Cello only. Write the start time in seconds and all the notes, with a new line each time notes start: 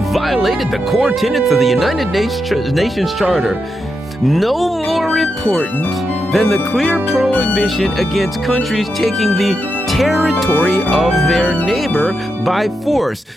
Already playing: D4
0.29 F#4
0.53 G#4
0.78 B4
1.16 C5
1.28 B4
1.78 A4
2.15 G4
2.27 B4
2.78 E4
3.03 A4
3.28 F#4
3.53 E4
3.80 D4
4.83 G4
5.35 D4
5.84 F#4
6.33 B4
6.58 A4
6.83 G4
7.34 D4
7.85 A4
8.36 B4
8.62 A4
8.87 G4
9.88 A4
10.86 F#4
11.37 E4
11.89 F#4
12.91 B4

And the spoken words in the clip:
violated the core tenets of the United Nations Charter no more important than the clear prohibition against countries taking the territory of their neighbor by force.